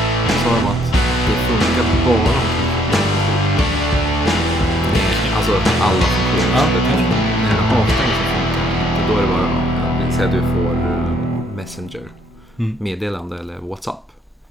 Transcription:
Already playing: picked electric bass A1, overdriven electric guitar A2 E3 A3, tonewheel organ A3 E4 A4 E5
0.26 picked electric bass E1, overdriven electric guitar E2 B2 E3, tonewheel organ E4 G4 B4 E5, snare, open hi-hat
0.60 picked electric bass E1, overdriven electric guitar E2 B2
0.94 picked electric bass B1, overdriven electric guitar B2 F#3 B3, tonewheel organ B3 F#4 B4 F#5, kick, open hi-hat
1.27 kick
1.59 picked electric bass E1, overdriven electric guitar E2 B2 E3, tonewheel organ E4 G4 B4 E5, snare, open hi-hat
1.93 kick
2.26 picked electric bass E1, overdriven electric guitar E2 B2 E3, kick, open hi-hat, cowbell
2.92 picked electric bass G1, overdriven electric guitar G2 D3 G3, tonewheel organ D4 G4 D5 G5, snare, open hi-hat, cowbell
3.58 picked electric bass D2, overdriven electric guitar D3 A3 D4, tonewheel organ D4 A4 D5 A5, kick, open hi-hat, cowbell
3.93 kick
4.25 picked electric bass E1, overdriven electric guitar E2 B2 E3, tonewheel organ G4 B4 E5 G5, snare, open hi-hat, cowbell
4.61 kick
4.95 picked electric bass A1, overdriven electric guitar A2 E3 A3, tonewheel organ E4 A4 E5 A5, kick, open hi-hat, cowbell
5.65 picked electric bass E1, overdriven electric guitar E2 B2 E3, snare, open hi-hat, cowbell
6.00 picked electric bass B1, overdriven electric guitar B2 F#3 B3, tonewheel organ B3 F#4 B4 F#5, kick, crash
6.38 snare, cowbell
6.57 snare
6.94 high tom
7.11 picked electric bass A1, overdriven electric guitar A2 E3 A3, tonewheel organ A3 E4 A4 E5, mid tom, cowbell
7.51 floor tom
7.70 floor tom
7.87 picked electric bass E1, overdriven electric guitar E2 B2 E3 G3 B3, tonewheel organ E4 G4 B4 E5, kick, crash, cowbell
7.92 overdriven electric guitar E4

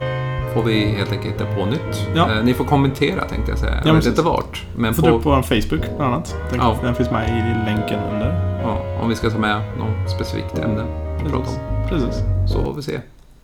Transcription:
Already playing: upright bass C3, saxophone section A3 D#4 F#4 C5
0.38 upright bass B2, saxophone section F#3 D#4 A4 C5
0.72 upright piano F#3 A3 C4 D4 D#4
0.87 upright bass A2, saxophone section F#3 C4 D#4 G#4
1.36 upright bass G#2, saxophone section A3 D#4 F#4 C5
1.70 saxophone section G#3 C#4 E4 A#4
1.86 upright bass F#2, upright piano E3 G#3 A#3 C#4 D#4
2.35 upright bass E2
2.67 saxophone section E3 A#3 C#4 G#4
2.82 upright bass C#2, saxophone section G#3 C#4 E4 A#4
3.32 upright bass B1
3.82 upright bass A#1, upright piano F3 G#3 A#3 C#4 F4
4.16 muted upright bass stroke
4.31 upright bass F2
4.80 upright bass D#2
5.29 upright bass E2
5.78 upright bass G#2, upright piano F#3 G#3 A#3 B3 D#4
6.12 muted upright bass stroke
6.27 upright bass D#2, saxophone section G#3 D#4 F#4 B4
6.77 upright bass E2, saxophone section B3 F#4 G#4 D#5
7.11 saxophone section D#4 G#4 B4 F#5
7.26 upright bass F#2
7.74 upright bass G#2, upright piano F3 G#3 A#3 B3 D#4, saxophone section D#4 G#4 B4 F5
8.08 saxophone section B3 F4 G#4 D#5, muted upright bass stroke
8.23 upright bass F#2
8.58 saxophone section B3 F4 G#4 C#5
8.73 upright bass F2
9.07 saxophone section G#3 D#4 F4 B4
9.22 upright bass G#2
9.70 upright bass F#2, saxophone section G#3 C#4 E4 A#4
10.05 saxophone section A#3 E4 G#4 C#5
10.21 upright bass E2
10.53 upright piano D#3 G3 A#3 C#4 D#4, saxophone section A#3 D#4 G4 C#5
10.70 upright bass D#2
11.04 saxophone section C#4 G4 A#4 D#5
11.19 upright bass A#1
11.68 upright bass G#1
12.01 upright piano F#3 G#3 A#3 B3 D#4
12.17 upright bass F#1
12.50 upright piano F3 G#3 B3 C#4 F4

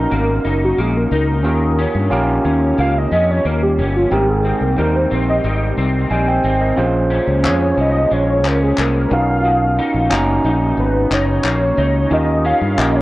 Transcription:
Already playing: clean electric guitar B2 D#4, tine electric piano C#4 D#4 F#4 A#5, soft synth lead A#4
0.11 fretless electric bass G#1, clean electric guitar A#3
0.44 fretless electric bass F#1, clean electric guitar D#4
0.64 soft synth lead F#4
0.78 fretless electric bass A#1, clean electric guitar A#3, soft synth lead G#4
0.97 soft synth lead A#4
1.11 fretless electric bass C#2, clean electric guitar D#4
1.43 fretless electric bass D#2, clean electric guitar D#3, tine electric piano C#4 F4 G4 A#4
1.79 clean electric guitar C#4
1.94 fretless electric bass G2
2.10 fretless electric bass A#1, clean electric guitar A#3, tine electric piano C#4 F4 G4 A#4
2.45 fretless electric bass D#2, clean electric guitar C#4
2.78 fretless electric bass C#2, clean electric guitar A#3, soft synth lead F5
2.98 soft synth lead D#5
3.11 fretless electric bass F2, clean electric guitar C#4
3.31 soft synth lead C#5
3.45 fretless electric bass D#2, clean electric guitar A#3, soft synth lead A#4
3.62 soft synth lead G4
3.78 fretless electric bass G1, clean electric guitar C#4
3.92 soft synth lead G4
3.96 soft synth lead F4
4.10 fretless electric bass G#1, clean electric guitar G#2, tine electric piano C4 D#4 A#4 G5, soft synth lead G4
4.29 soft synth lead G#4
4.45 clean electric guitar C4
4.61 fretless electric bass C2, soft synth lead A#4
4.77 fretless electric bass D#2, clean electric guitar G3, tine electric piano C4 D#4 G4 A#4
4.96 soft synth lead C5
5.11 fretless electric bass A#1, clean electric guitar C4
5.29 soft synth lead D#5
5.44 fretless electric bass G#1, clean electric guitar G3
5.77 fretless electric bass C2, clean electric guitar C4
6.10 fretless electric bass A#1, clean electric guitar G3, tine electric piano D#5 G#5
6.28 tine electric piano C5 G5
6.44 fretless electric bass G#1, clean electric guitar C4
6.61 tine electric piano A#4 D#5
6.76 fretless electric bass A#1, clean electric guitar A#2, tine electric piano C#4 F4 G#4 C5
7.11 clean electric guitar C#4
7.27 fretless electric bass C#2
7.43 fretless electric bass F2, clean electric guitar G#3, tine electric piano C#4 F4 G#4 C#5, soft synth lead C#5, clap
7.77 fretless electric bass C2, clean electric guitar C#4, soft synth lead D#5
8.11 fretless electric bass A#1, clean electric guitar G#3, soft synth lead C#5
8.44 fretless electric bass C#2, clean electric guitar C#4, soft synth lead A#4, clap
8.63 soft synth lead G#4
8.78 fretless electric bass C2, clean electric guitar G#3, soft synth lead A#4, clap
9.11 fretless electric bass B1, clean electric guitar B2, tine electric piano C#4 D#4 F#4 A#4, soft synth lead F5
9.45 clean electric guitar B2
9.79 clean electric guitar D#4
9.94 fretless electric bass A#1
10.10 fretless electric bass F#1, clean electric guitar A#3, tine electric piano C#4 D#4 F#4 A#5, clap
10.44 fretless electric bass A#1, clean electric guitar D#4
10.77 fretless electric bass G#1, soft synth lead B4
11.10 fretless electric bass F#1, clean electric guitar D#4, soft synth lead C#5, clap
11.44 fretless electric bass A#1, clean electric guitar A#3, clap
11.77 fretless electric bass C#2, clean electric guitar D#4
12.10 fretless electric bass D#2, clean electric guitar D#3, tine electric piano C#4 F4 G4 A#4, soft synth lead D#5
12.44 clean electric guitar C#4, soft synth lead F5
12.61 fretless electric bass G2, soft synth lead F5
12.77 fretless electric bass A#1, clean electric guitar A#3, tine electric piano C#4 F4 G4 A#4, soft synth lead D#5, clap
12.95 soft synth lead C#5

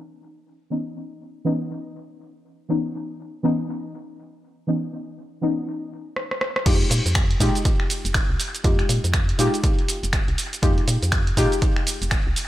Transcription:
Already playing: synth stab E3 B3 C#4 D#4
0.70 synth stab E3 B3 C#4 D#4
1.45 synth stab E3 B3 C#4 D#4
2.69 synth stab E3 B3 C#4 D#4
3.43 synth stab E3 B3 C#4 D#4
4.67 synth stab E3 B3 C#4 D#4
5.41 synth stab E3 B3 C#4 D#4
6.16 cross-stick
6.31 cross-stick
6.41 cross-stick
6.56 cross-stick
6.65 fm bass F2, synth stab G#3 D#4 F4 G4, kick, closed hi-hat, crash, ride, shaker
6.81 closed hi-hat
6.91 fm bass A#2, open hi-hat, shaker
7.06 fm bass F2, closed hi-hat, shaker
7.15 finger snap, kick, closed hi-hat, ride, shaker
7.31 closed hi-hat
7.40 fm bass A#2, synth stab G#3 D#4 F4 G4, kick, open hi-hat, shaker
7.55 closed hi-hat, shaker
7.65 kick, closed hi-hat, ride, shaker
7.80 finger snap
7.90 open hi-hat, shaker
8.05 fm bass F1, closed hi-hat, shaker
8.14 finger snap, kick, closed hi-hat, ride, shaker
8.30 fm bass C2
8.40 open hi-hat, shaker
8.55 closed hi-hat, shaker
8.64 fm bass F2, synth stab G#3 D#4 F4 G4, kick, closed hi-hat, ride, shaker
8.79 finger snap, closed hi-hat
8.89 fm bass A#2, open hi-hat, shaker
9.04 fm bass F2, closed hi-hat, shaker
9.14 finger snap, kick, closed hi-hat, ride, shaker
9.29 closed hi-hat
9.38 fm bass A#2, synth stab G#3 D#4 F4 G4, open hi-hat, shaker
9.54 closed hi-hat, shaker
9.64 kick, closed hi-hat, ride, shaker
9.79 closed hi-hat
9.88 open hi-hat, shaker
10.03 fm bass F1, closed hi-hat, shaker
10.13 finger snap, kick, closed hi-hat, ride, shaker
10.28 fm bass C2, closed hi-hat
10.38 open hi-hat, shaker
10.53 closed hi-hat, shaker
10.62 fm bass F2, synth stab G#3 D#4 F4 G4, kick, closed hi-hat, ride, shaker
10.78 closed hi-hat
10.88 fm bass A#2, open hi-hat, shaker
11.03 fm bass F2, closed hi-hat, shaker
11.12 finger snap, kick, closed hi-hat, ride, shaker
11.27 closed hi-hat
11.36 fm bass A#2, synth stab G#3 D#4 F4 G4, kick, open hi-hat, shaker
11.52 closed hi-hat, shaker
11.62 kick, closed hi-hat, ride, shaker
11.76 finger snap
11.87 open hi-hat, shaker
12.02 fm bass F1, closed hi-hat, shaker
12.11 finger snap, kick, closed hi-hat, ride, shaker
12.27 fm bass C2
12.36 open hi-hat, shaker

